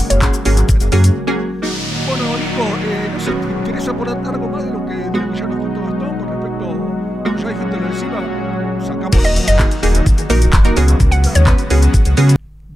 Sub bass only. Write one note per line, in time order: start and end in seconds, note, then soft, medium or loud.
0.11 0.28 F#1 loud
0.46 0.63 G#1 loud
0.81 0.90 F#1 medium
0.92 1.10 F#2 loud
9.13 9.39 D#1 loud
9.48 9.65 F#1 medium
9.83 10.01 D#1 medium
10.30 10.47 A#1 loud
10.53 10.71 F#1 loud
10.77 10.94 C#2 loud
11.00 11.27 C#2 loud
11.35 11.53 D#2 loud
11.70 11.88 C#2 medium
12.06 12.15 C#2 loud
12.18 12.35 C#3 loud